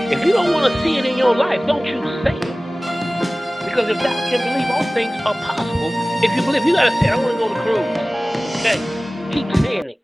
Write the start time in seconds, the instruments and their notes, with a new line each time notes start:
Already playing: fingered electric bass D#2, grand piano D#3 D#4 G4 A#4, string section D#3 G3 A#3 G4, nylon-string guitar D#3 A#3
0.06 nylon-string guitar D#4, violin F5
0.44 fingered electric bass D#2, grand piano D#4 G4 A#4, string section F4, violin D#5
0.85 nylon-string guitar A#3 D#4 G4
1.23 grand piano D#4 G4 A#4
1.63 fingered electric bass G2, nylon-string guitar A#3
2.02 fingered electric bass D#2, grand piano D#3, nylon-string guitar D#4
2.41 fingered electric bass F2, nylon-string guitar F2, string section C3 F3 G#3, grand piano F3, kick, floor tom
2.82 nylon-string guitar G#3, violin F5
3.01 fingered electric bass F2, floor tom
3.20 nylon-string guitar C4, grand piano F4 G#4 C5, snare
3.61 floor tom
4.00 nylon-string guitar G#3 C4 F4, grand piano F4 G#4 C5, violin G#5, kick, floor tom
4.40 violin G5
4.59 floor tom
4.79 fingered electric bass G#2, nylon-string guitar G#3, grand piano F4 G#4 C5, snare
5.19 fingered electric bass G#1, nylon-string guitar C4, violin F5, kick
5.58 fingered electric bass A#1, nylon-string guitar A#2, string section F3 A#3 D4, grand piano A#3, violin A#5, kick, floor tom
5.99 nylon-string guitar A#3
6.18 fingered electric bass A#1
6.37 nylon-string guitar C4, grand piano A#4 C5 D5, snare
6.77 floor tom
7.15 nylon-string guitar A#3 C4 F4, grand piano A#4 C5 D5, kick, high tom, reverse cymbal
7.55 grand piano C5, mid tom
7.75 grand piano D#5, mid tom
7.95 nylon-string guitar A#3, grand piano A#4 C5 D5 F5, mid tom
8.14 grand piano G#5
8.35 nylon-string guitar C4, floor tom
8.55 floor tom
8.73 fingered electric bass D#2, grand piano D#3, string section D#3 G3 A#3 F4, nylon-string guitar D#3 F4, kick, floor tom, crash, impact
9.14 nylon-string guitar D#4
9.33 floor tom
9.52 grand piano D#4 F4 G4, nylon-string guitar F4, snare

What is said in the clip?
If you don't want to see it in your life, don't you say it. Because if thou can believe all things are possible, if you believe, you got to say, it. I want to go on a cruise. Okay? Keep saying it.